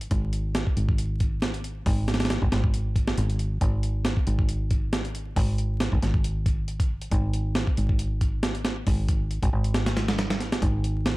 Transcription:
0.01 closed hi-hat
0.11 fingered electric bass G#1, kick, closed hi-hat
0.33 closed hi-hat
0.55 snare, closed hi-hat
0.67 kick
0.77 fingered electric bass G#1, closed hi-hat
0.89 kick
0.98 closed hi-hat
1.20 kick, closed hi-hat
1.42 snare, closed hi-hat
1.54 closed hi-hat
1.64 closed hi-hat
1.86 fingered electric bass G#1, kick, open hi-hat
2.08 snare, closed hi-hat
2.14 snare, closed hi-hat
2.20 snare, closed hi-hat
2.25 snare, closed hi-hat
2.30 snare, closed hi-hat
2.42 fingered electric bass G#1, kick
2.52 fingered electric bass G#1, snare, closed hi-hat
2.64 kick
2.74 closed hi-hat
2.96 kick, closed hi-hat
3.07 snare
3.18 fingered electric bass G#1, closed hi-hat
3.30 closed hi-hat
3.39 closed hi-hat
3.61 fingered electric bass G#1, kick, closed hi-hat
3.83 closed hi-hat
4.05 snare, closed hi-hat
4.17 kick
4.27 fingered electric bass G#1, closed hi-hat
4.39 kick
4.49 closed hi-hat
4.71 kick, closed hi-hat
4.93 snare, closed hi-hat
5.05 closed hi-hat
5.15 closed hi-hat
5.36 fingered electric bass G#1, kick, open hi-hat
5.58 closed hi-hat
5.80 snare, closed hi-hat
5.92 fingered electric bass G#1, kick
6.02 fingered electric bass G#1, snare, closed hi-hat
6.14 kick
6.24 closed hi-hat
6.46 kick, closed hi-hat
6.68 closed hi-hat
6.80 kick, closed hi-hat
7.02 closed hi-hat
7.11 fingered electric bass G#1, kick, closed hi-hat
7.33 closed hi-hat
7.55 snare, closed hi-hat
7.67 kick
7.77 fingered electric bass G#1, closed hi-hat
7.89 kick
7.99 closed hi-hat
8.21 kick, closed hi-hat
8.43 snare, closed hi-hat
8.55 closed hi-hat
8.65 snare, closed hi-hat
8.87 fingered electric bass G#1, kick, open hi-hat
9.08 kick, closed hi-hat
9.31 closed hi-hat
9.43 fingered electric bass G#1, kick, closed hi-hat
9.53 fingered electric bass G#1
9.64 closed hi-hat
9.74 snare, closed hi-hat
9.86 snare, closed hi-hat
9.97 snare, closed hi-hat
10.08 snare, closed hi-hat
10.19 snare, closed hi-hat
10.30 snare, closed hi-hat
10.40 snare, closed hi-hat
10.52 snare, closed hi-hat
10.62 fingered electric bass G#1, kick, closed hi-hat
10.84 closed hi-hat
11.06 snare, closed hi-hat

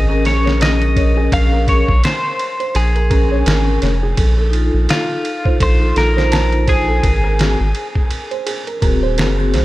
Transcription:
Already playing: sub bass G#1, felt piano G#4 A#4 C5, clean electric guitar D#5
0.08 vibraphone C#4 G#4 A#4, felt piano A#4
0.25 sub bass A#1, felt piano A#4, clean electric guitar C#5, snare, ride
0.43 vibraphone C#4 G#4, felt piano C#5
0.47 vibraphone A#4, snare
0.60 felt piano A#4, clean electric guitar D#5, snare, ride
0.82 ride
0.96 felt piano C#5, kick, ride
1.17 felt piano G#4
1.32 sub bass A#1, felt piano A#4, clean electric guitar F5, kick, ride
1.53 felt piano A#4
1.67 vibraphone C#4 G#4 A#4, clean electric guitar C#5, kick, ride
1.88 sub bass A#1, kick
2.04 clean electric guitar C5, snare, ride
2.39 ride
2.60 felt piano C5, ride
2.75 sub bass A#1, felt piano G#4, clean electric guitar G#4, ride
2.96 felt piano A#4, ride
3.09 vibraphone C#4 G#4 A#4, felt piano A#4, kick, ride
3.31 felt piano C#5
3.46 sub bass G#1, felt piano A#4, snare, ride
3.65 vibraphone C#4 G#4 A#4
3.82 sub bass F1, felt piano C#5, snare, ride
4.03 felt piano G#4
4.17 sub bass A#1, felt piano A4, kick, ride
4.38 felt piano A4
4.50 vibraphone D#4 F4, ride
4.56 vibraphone A4
4.74 sub bass A#1
4.89 clean electric guitar F4, snare, ride
5.25 ride
5.45 felt piano C5, kick
5.60 sub bass A#1, felt piano A4, clean electric guitar C5, kick, ride
5.80 vibraphone D#4 F4 A4, felt piano A4
5.96 sub bass A#1, felt piano A4, clean electric guitar A#4, snare, ride
6.14 vibraphone D#4 F4, felt piano C5
6.18 vibraphone C5, snare
6.32 felt piano A5, snare, ride
6.52 ride
6.68 clean electric guitar G#4, felt piano C5, kick, ride
6.88 felt piano A4
7.03 sub bass G#1, felt piano A#4, kick, ride
7.24 felt piano A#4
7.38 vibraphone C4 F#4 G#4, snare, ride
7.60 sub bass G#1
7.75 ride
7.95 kick
8.11 ride
8.31 felt piano C5, ride
8.46 felt piano G#4, ride
8.67 felt piano A#4, ride
8.80 sub bass D#1, vibraphone C4 F#4 G#4, felt piano A#4, kick, ride
9.03 felt piano C5
9.18 sub bass F#1, felt piano A#4, snare, ride
9.37 vibraphone C4 F#4 G#4
9.54 sub bass C2, felt piano C5, snare, ride

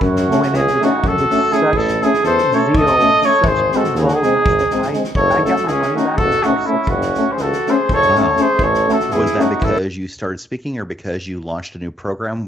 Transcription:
0.00 tuba F#2, trumpet C#4, cornet F#4, kick
0.16 snare
0.30 euphonium A3, french horn C#4, snare
0.43 snare
0.53 tuba C#2, trumpet C#4, cornet G#4, snare
0.67 snare
0.80 euphonium A3, french horn C#4, trumpet D#4, cornet F#4, snare
1.04 tuba F#2, trumpet F#4, cornet A4, kick
1.17 snare
1.30 euphonium A3, french horn C#4, snare
1.52 euphonium A3, french horn C#4, trumpet E4, cornet G#4, snare
1.71 tuba A1, trumpet E4, kick
1.76 cornet A4
1.88 snare
2.01 euphonium A3, french horn C#4, trumpet E4, cornet G#4, snare
2.14 snare
2.23 tuba E2, trumpet A4, cornet C5, snare
2.38 snare
2.52 euphonium A3, french horn C#4, trumpet A4, cornet C#5, snare
2.74 tuba A1, trumpet A4, cornet D#5, kick
2.86 snare
2.99 euphonium A3, french horn C#4, snare
3.22 euphonium A3, french horn C#4, cornet C#5, snare
3.26 trumpet A4
3.43 tuba G#1, trumpet G#4, cornet C5, kick
3.72 euphonium G#3, french horn C4, trumpet F#4, snare
3.76 cornet A4
3.84 snare
3.94 tuba D#2, cornet G#4, snare
3.98 trumpet D#4
4.04 trumpet D#4, cornet F#4, snare
4.14 trumpet D#4, cornet G#4
4.22 euphonium G#3, french horn C4, snare
4.46 tuba G#1, kick
4.58 snare
4.70 euphonium G#3, french horn C4, snare
4.82 snare
4.93 euphonium G#3, french horn C4, snare
5.04 snare
5.15 tuba F#1, trumpet A4, cornet C#5, kick
5.30 snare
5.44 euphonium A3, french horn C#4, trumpet F#4, cornet A4, snare
5.56 snare
5.66 tuba C#2, trumpet C#4, cornet G#4, snare
5.82 snare
5.95 euphonium A3, french horn C#4, trumpet D#4, cornet F#4, snare
6.17 tuba F#1, trumpet F#4, cornet A4, kick
6.31 snare
6.43 euphonium A3, french horn C#4, trumpet D#4, cornet F#4, snare
6.66 euphonium A3, french horn C#4, trumpet C#4, cornet E4
6.87 tuba F#1, trumpet C#4, cornet F#4, kick
7.01 snare
7.15 euphonium A3, french horn C#4, snare
7.32 trumpet G#4, cornet C5
7.37 tuba C#2, cornet A4, snare
7.43 trumpet F#4
7.52 snare
7.66 euphonium A3, french horn C#4, cornet C5, snare
7.72 trumpet G#4
7.89 tuba F#1, trumpet A4, kick
7.94 cornet C#5
8.02 snare
8.15 euphonium A3, french horn C#4, snare
8.20 trumpet A4, cornet C#5
8.37 euphonium A3, french horn C#4, snare
8.41 trumpet G#4, cornet C5
8.59 tuba A1, kick
8.63 trumpet A4, cornet C#5
8.74 snare
8.88 euphonium A3, french horn C#4, trumpet F#4, snare
8.92 cornet A4
9.00 snare
9.10 tuba E2, trumpet E4, cornet G#4, snare
9.26 snare
9.37 euphonium A3, french horn C#4, trumpet D#4, cornet F#4, snare
9.62 tuba A1, trumpet E4, cornet A4, kick

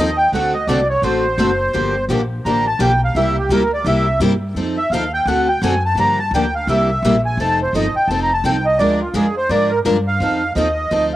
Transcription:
Already playing: upright bass D#2, accordion D#5
0.00 steel-string acoustic guitar F3 D#4 A4
0.17 accordion G5
0.32 upright bass D2, steel-string acoustic guitar D3 A3 C4 F#4 A4, accordion F#5
0.54 accordion D#5
0.67 upright bass C2, steel-string acoustic guitar D3 A3 C4 F#4 A4, accordion D5
0.90 accordion C#5
1.02 upright bass A1, steel-string acoustic guitar D3 A3 C4 F#4 A4, accordion C5
1.38 upright bass F#1, steel-string acoustic guitar D3 A3 C4 F#4 A4
1.73 upright bass G1, steel-string acoustic guitar D3 F3 A#3 D4 G4
2.09 upright bass A#1, steel-string acoustic guitar D3 F3 A#3 D4 G4
2.45 upright bass A1, steel-string acoustic guitar D3 F3 A#3 D4 G4, accordion A#5
2.67 accordion A5
2.79 upright bass B1, steel-string acoustic guitar D3 F3 A#3 D4 G4, accordion G5
3.05 accordion F5
3.15 upright bass C2, steel-string acoustic guitar C3 G3 A#3 E4 G4, accordion E5
3.39 accordion G4
3.49 upright bass D2, steel-string acoustic guitar C3 G3 A#3 E4 G4, accordion A#4
3.73 accordion D5
3.84 upright bass C2, steel-string acoustic guitar C3 G3 A#3 E4 G4, accordion E5
4.20 upright bass G2, steel-string acoustic guitar C3 G3 A#3 E4 G4
4.55 upright bass F2, steel-string acoustic guitar F3 C4 D#4 A4
4.78 accordion E5
4.90 upright bass D#2, steel-string acoustic guitar F3 C4 D#4, accordion F5
4.94 steel-string acoustic guitar A4
5.14 accordion G5
5.25 upright bass D2, steel-string acoustic guitar D3 A3 C4 F#4 A4, accordion F#5
5.48 accordion G5
5.62 upright bass F#2, steel-string acoustic guitar D3 A3 C4 F#4 A4, accordion G#5
5.86 accordion A5
5.95 upright bass G2, steel-string acoustic guitar D3 F3 A#3 D4 G4
6.00 accordion A#5
6.19 accordion A5
6.31 upright bass D2, steel-string acoustic guitar D3 F3 D4
6.35 steel-string acoustic guitar A#3 G4, accordion G5
6.55 accordion F5
6.67 upright bass C2, steel-string acoustic guitar C3 G3 A#3 E4 G4, accordion E5
7.02 upright bass A#1, steel-string acoustic guitar C3 G3 A#3 E4 G4
7.26 accordion G#5
7.37 upright bass F1, steel-string acoustic guitar F3 C4 D#4 A4, accordion A5
7.62 accordion C5
7.73 upright bass G1, steel-string acoustic guitar F3 C4 D#4 A4, accordion D#5
7.94 accordion G5, muted upright bass stroke
8.08 upright bass F1, steel-string acoustic guitar F3 C4 D#4 A4, accordion A5
8.23 accordion A#5
8.33 accordion A5
8.44 upright bass C2, steel-string acoustic guitar F3 C4 D#4 A4, accordion G5
8.65 accordion D#5
8.79 upright bass D2, steel-string acoustic guitar F3 G#3 D4 F4 A#4, accordion D5
9.01 accordion F4
9.14 upright bass F2, steel-string acoustic guitar F3 G#3 D4 F4 A#4, accordion G#4
9.37 accordion C5
9.49 upright bass G#2, steel-string acoustic guitar F3 G#3 D4 F4 A#4, accordion D5
9.71 accordion A#4
9.85 upright bass G2, steel-string acoustic guitar F3 G#3 D4 F4 A#4
10.08 accordion F5
10.20 upright bass F2, steel-string acoustic guitar F3 C4 D#4 A4
10.56 upright bass D#2, steel-string acoustic guitar F3 C4 D#4 A4, accordion D#5
10.91 upright bass D2, steel-string acoustic guitar F3 C4 D#4 A4

